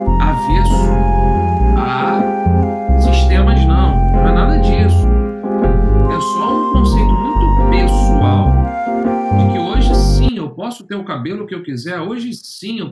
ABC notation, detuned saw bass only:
X:1
M:4/4
L:1/16
Q:"Swing 16ths" 1/4=70
K:Fm
V:1 name="Detuned saw bass" clef=bass
F,,, z F,,,4 F,, B,,, z3 F,, z C,, C,,2- | C,,2 F,,,4 F,, B,,, z2 F,,, A,,, z3 C,, | G,,, z G,,,4 G,, C,, z3 G,, z G,,, G,,,2 |]